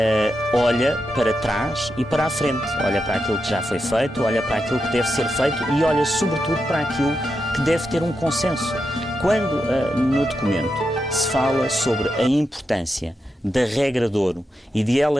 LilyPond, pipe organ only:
\new Staff \with { instrumentName = "Pipe organ" } { \clef bass \time 6/8 \key d \dorian \tempo 4. = 117 <d, a,>2.~ | <d, a,>2. | <d, a,>2.~ | <d, a,>2.~ |
<d, a,>2.~ | <d, a,>2. | <d, a,>2.~ | <d, a,>2.~ |
<d, a,>2.~ | <d, a,>2. | <d, a,>2.~ | <d, a,>2. | }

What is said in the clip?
olha para trás e para a frente. Olha para aquilo que já foi feito, olha para aquilo que deve ser feito e olha, sobretudo, para aquilo que deve ter um consenso. Quando no documento se fala sobre a importância da regra de ouro e de ela